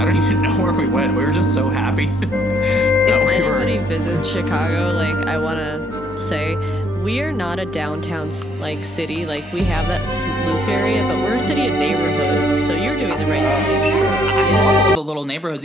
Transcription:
Already playing: double bass section G1, cello section G2, viola section A#3 C4, clarinet D#4, celesta D6
0.09 cello section G2, celesta A#5
0.52 cello section G3
0.95 cello section G3
1.40 cello section G2
1.86 cello section G2
2.31 double bass section G1, cello section G2, viola section A#3 D4, clarinet C5
2.76 cello section G2
3.21 cello section G2
3.63 cello section G2
4.09 cello section G3, clarinet A#4, celesta C6
4.54 cello section G3
4.99 cello section G2
5.44 cello section G2
5.90 double bass section G1, cello section G2, viola section C4 D#4, clarinet A4, cymbal swell
6.37 cello section G2
6.83 cello section G2, viola section D4, clarinet G4
7.30 cello section G2, viola section C4
7.75 cello section G3, viola section D#4
8.22 cello section G3, viola section C4
8.67 cello section G2, viola section D4, celesta A#5
9.14 cello section G2, viola section D#4
9.59 double bass section G1, cello section G2, french horn section A3 F#4, viola section D5, violin section F#5, impact
10.04 cello section G3 C4, viola section C5, violin section C5
10.50 cello section G2, viola section A#4, celesta A5
10.95 cello section G2, viola section A4
11.40 cello section G3 D4, violin section D5
11.86 cello section G3
12.29 cello section G2, celesta F#6
12.74 cello section G3
13.17 double bass section G1, cello section G2 D#4, french horn section C4 G4, viola section G4, violin section D#5 G5
13.63 cello section G3
14.06 cello section G2 G4, viola section C5, violin section G5
14.50 cello section G2, celesta A4 A5, viola section D#5

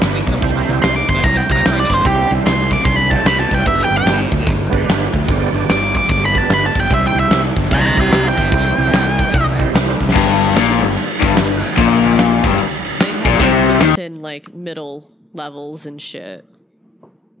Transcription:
Already playing: tonewheel organ B3 D4 G4 B4
0.01 fingered electric bass G1, snare, open hi-hat
0.27 fingered electric bass B1, kick
0.36 tonewheel organ C4 E4, snare
0.42 fingered electric bass C2, tonewheel organ G4 C5, kick, open hi-hat
0.69 fingered electric bass C2
0.82 fingered electric bass C2, lead electric guitar C6, snare, open hi-hat
0.96 lead electric guitar D6
1.09 fingered electric bass G1, lead electric guitar C6, kick
1.18 snare
1.24 fingered electric bass C2, lead electric guitar A#5, kick, open hi-hat
1.37 lead electric guitar G5
1.50 fingered electric bass C2, tonewheel organ C4 E4 G4 C5, lead electric guitar A#5, kick
1.65 fingered electric bass C2, lead electric guitar G5, snare, open hi-hat
1.80 lead electric guitar D5
1.90 fingered electric bass G1, lead electric guitar C5, kick
2.00 snare
2.04 fingered electric bass C2, tonewheel organ C4 E4 G4 C5, lead electric guitar G4, kick, open hi-hat
2.31 fingered electric bass C2
2.46 fingered electric bass C2, lead electric guitar C6, snare, open hi-hat
2.71 lead electric guitar D6, kick
2.79 snare
2.85 fingered electric bass C2, lead electric guitar C6, kick, open hi-hat
2.96 lead electric guitar B5
3.07 tonewheel organ C4 E4 G4 C5, lead electric guitar A5, kick
3.25 fingered electric bass C2, lead electric guitar B5, snare, open hi-hat
3.40 lead electric guitar A5
3.51 fingered electric bass C2, lead electric guitar G5, kick
3.66 fingered electric bass G1, tonewheel organ B3 D4 G4 B4, lead electric guitar E5, kick, open hi-hat
3.84 lead electric guitar G5
3.91 fingered electric bass G1
3.97 lead electric guitar G5
4.06 fingered electric bass G1, snare, open hi-hat
4.32 fingered electric bass D2, kick
4.47 fingered electric bass G1, kick, open hi-hat
4.70 fingered electric bass G1, tonewheel organ B3 D4 G4 B4, kick
4.89 fingered electric bass G1, snare, open hi-hat
5.14 fingered electric bass D2, kick
5.23 tonewheel organ B3, snare
5.28 fingered electric bass G1, tonewheel organ D4 G4 D5, kick, open hi-hat
5.53 fingered electric bass G1
5.69 fingered electric bass G1, lead electric guitar D6, snare, open hi-hat
5.95 lead electric guitar D6, kick
6.04 snare
6.09 fingered electric bass G1, lead electric guitar D6, kick, open hi-hat
6.26 lead electric guitar B5
6.32 tonewheel organ B3 D4 G4 B4, kick
6.38 lead electric guitar A5
6.50 fingered electric bass G1, lead electric guitar B5, snare, open hi-hat
6.66 lead electric guitar A5
6.75 fingered electric bass G1, kick
6.80 lead electric guitar G5
6.84 snare
6.89 fingered electric bass C2, tonewheel organ C4 E4 G4 C5, kick, open hi-hat
6.94 lead electric guitar E5
7.06 lead electric guitar G5
7.15 fingered electric bass C2
7.19 lead electric guitar E5
7.31 fingered electric bass C2, snare, open hi-hat
7.56 fingered electric bass G1, kick
7.65 snare
7.71 fingered electric bass C2, lead electric guitar G5 A#5, kick, open hi-hat
7.86 lead electric guitar G5 A#5
7.94 fingered electric bass C2, tonewheel organ C4 E4 G4 C5, kick
7.99 lead electric guitar E5 C6
8.12 fingered electric bass C2, lead electric guitar E5 C6, snare, open hi-hat
8.28 lead electric guitar G5
8.38 fingered electric bass G1, kick
8.51 fingered electric bass C2, tonewheel organ C4 E4 G4 C5, kick, open hi-hat
8.78 fingered electric bass C2
8.93 fingered electric bass C2, snare, open hi-hat
9.19 kick
9.34 fingered electric bass C2, kick, open hi-hat
9.59 tonewheel organ C4 E4 G4 C5, kick
9.74 fingered electric bass C2, snare, open hi-hat
10.00 fingered electric bass C2, kick
10.09 snare
10.14 fingered electric bass G1, overdriven electric guitar G2, kick, crash
10.42 crash
10.55 fingered electric bass A#1, overdriven electric guitar A#2, snare, crash
10.81 fingered electric bass G1, overdriven electric guitar G2, crash
10.91 snare
10.97 crash
11.20 fingered electric bass G1, overdriven electric guitar G2, kick, crash
11.36 fingered electric bass G1, overdriven electric guitar G2, snare, crash
11.63 crash
11.72 snare
11.77 fingered electric bass A#1, overdriven electric guitar A#2, kick, crash
12.04 crash
12.18 snare, crash
12.44 fingered electric bass G1, overdriven electric guitar G2, kick, crash
12.52 snare
12.58 crash
12.85 crash
13.00 snare, crash
13.25 fingered electric bass A#1, overdriven electric guitar A#2, kick, crash
13.33 snare
13.39 fingered electric bass C2, overdriven electric guitar C3, tonewheel organ G3 C4 G4 C5, kick, crash
13.66 crash
13.80 fingered electric bass D#2, overdriven electric guitar D#3, snare, crash

